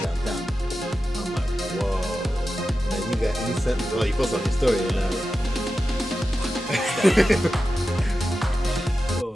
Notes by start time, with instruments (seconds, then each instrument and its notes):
0.04 ambient pad F2 F3 C4 G#4 C5, synth pluck F3, supersaw synth G#4 F5, kick, snare, closed hi-hat, tambourine, riser
0.15 supersaw synth F4, closed hi-hat, tambourine
0.26 synth pluck G#3, supersaw synth F4, open hi-hat, tambourine
0.37 supersaw synth F4, closed hi-hat, tambourine
0.48 synth pluck C4, supersaw synth G#4 C5, kick, snare, closed hi-hat, tambourine
0.59 synth pluck F4, supersaw synth F4, closed hi-hat, tambourine
0.70 supersaw synth F4, open hi-hat, tambourine
0.81 synth pluck F3, supersaw synth G#4 C5, closed hi-hat, tambourine
0.93 synth pluck F3, supersaw synth F4, kick, snare, closed hi-hat, tambourine
1.04 supersaw synth F4, closed hi-hat, tambourine
1.15 synth pluck G#3, open hi-hat, tambourine
1.26 supersaw synth F4, closed hi-hat, tambourine
1.37 synth pluck C4, supersaw synth C5 D#5, kick, snare, closed hi-hat, tambourine
1.48 synth pluck F4, supersaw synth F4, closed hi-hat, tambourine
1.59 supersaw synth C5 D#5, open hi-hat, tambourine
1.70 synth pluck F3, supersaw synth F4, closed hi-hat, tambourine
1.81 synth pluck F3, supersaw synth F5 G#5, kick, snare, closed hi-hat, tambourine
1.92 supersaw synth C5, closed hi-hat, tambourine
2.03 synth pluck G#3, supersaw synth C5, open hi-hat, tambourine
2.14 supersaw synth C5, closed hi-hat, tambourine
2.25 synth pluck C4, supersaw synth G#4 F5, kick, snare, closed hi-hat
2.36 synth pluck F4, supersaw synth C5, closed hi-hat, tambourine
2.47 supersaw synth C5, open hi-hat, tambourine
2.58 synth pluck F3, supersaw synth C5 D#5, closed hi-hat, tambourine
2.69 synth pluck F3, supersaw synth C5, kick, snare, closed hi-hat, tambourine
2.80 supersaw synth C5, closed hi-hat, tambourine
2.91 synth pluck G#3, open hi-hat, tambourine
3.02 supersaw synth C5, closed hi-hat, tambourine
3.13 synth pluck C4, supersaw synth D#5 G5, kick, snare, closed hi-hat, tambourine
3.24 synth pluck F4, supersaw synth C5, closed hi-hat, tambourine
3.35 supersaw synth D#5 G5, open hi-hat, tambourine
3.46 synth pluck F3, supersaw synth C5, closed hi-hat, tambourine
3.57 synth pluck F3, supersaw synth G#4 F5, kick, snare, closed hi-hat
3.68 supersaw synth F4, closed hi-hat, tambourine
3.79 synth pluck G#3, supersaw synth F4, snare, open hi-hat, tambourine
3.90 supersaw synth F4, closed hi-hat, tambourine
4.01 synth pluck C4, supersaw synth G#4 C5, kick, snare, closed hi-hat, tambourine
4.12 supersaw synth F4, synth pluck F4, closed hi-hat, tambourine
4.23 supersaw synth F4, snare, open hi-hat, tambourine
4.34 synth pluck F3, supersaw synth G#4 C5, closed hi-hat, tambourine
4.45 synth pluck F3, supersaw synth F4, kick, snare, closed hi-hat, tambourine
4.56 supersaw synth F4, closed hi-hat, tambourine
4.67 synth pluck G#3, snare, open hi-hat, tambourine
4.78 supersaw synth F4, closed hi-hat, tambourine
4.89 synth pluck C4, supersaw synth C5 D#5, kick, snare, closed hi-hat, tambourine
5.01 supersaw synth F4, synth pluck F4, closed hi-hat, tambourine
5.12 supersaw synth C5 D#5, snare, open hi-hat, tambourine
5.23 synth pluck F3, supersaw synth F4, closed hi-hat, tambourine
5.34 synth pluck F3, supersaw synth F5 G#5, kick, snare, closed hi-hat, tambourine
5.45 supersaw synth C5, snare, closed hi-hat, tambourine
5.56 synth pluck G#3, supersaw synth C5, snare, open hi-hat, tambourine
5.67 supersaw synth C5, snare, closed hi-hat, tambourine
5.78 synth pluck C4, supersaw synth G#4 F5, kick, snare, closed hi-hat, tambourine
5.89 synth pluck F4, supersaw synth C5, snare, closed hi-hat, tambourine
6.00 supersaw synth C5, snare, open hi-hat, tambourine
6.11 synth pluck F3, supersaw synth C5 D#5, snare, closed hi-hat, tambourine
6.22 synth pluck F3, supersaw synth C5, kick, snare, closed hi-hat, swell
6.33 supersaw synth C5, snare, closed hi-hat, tambourine
6.44 synth pluck G#3, snare, open hi-hat, tambourine
6.55 synth pluck G#4, supersaw synth C5, snare, closed hi-hat, tambourine
6.66 supersaw synth G#5 C6
6.77 supersaw synth C5
6.88 supersaw synth F5 C#6
6.99 supersaw synth C5
7.10 synth pluck F3, ambient pad G#3 C4 F4, supersaw synth G#4 F5, kick, closed hi-hat, crash, tambourine, downlifter
7.21 supersaw synth F4, closed hi-hat, tambourine
7.32 analog synth bass F2, synth pluck G#3, supersaw synth F4, open hi-hat, tambourine
7.43 supersaw synth F4, closed hi-hat, tambourine
7.54 synth pluck C4, supersaw synth G#4 C5, kick, clap, closed hi-hat, tambourine
7.65 supersaw synth F4, synth pluck F4, closed hi-hat, tambourine
7.76 analog synth bass F2, supersaw synth F4, open hi-hat, tambourine
7.87 analog synth bass F2, synth pluck F3, supersaw synth G#4 C5, closed hi-hat, tambourine
7.98 synth pluck F3, supersaw synth F4, kick, closed hi-hat, tambourine
8.09 supersaw synth F4, closed hi-hat, tambourine
8.20 analog synth bass F2, synth pluck G#3, open hi-hat, tambourine
8.31 supersaw synth F4, closed hi-hat, tambourine
8.43 synth pluck C4, supersaw synth C5 D#5, kick, clap, closed hi-hat
8.53 supersaw synth F4, synth pluck F4, closed hi-hat, tambourine
8.65 analog synth bass F1, supersaw synth C5 D#5, open hi-hat, tambourine
8.76 synth pluck F3, supersaw synth F4, closed hi-hat, tambourine
8.87 synth pluck F3, supersaw synth F5 G#5, kick, closed hi-hat
8.98 supersaw synth C5, closed hi-hat, tambourine
9.09 analog synth bass F2, synth pluck G#3, supersaw synth C5, open hi-hat, tambourine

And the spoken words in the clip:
downtown. I'm like, whoa. And then you got you sent me. Well, you posted on your story, and Yeah. then I'm like, fuck. It's Oh,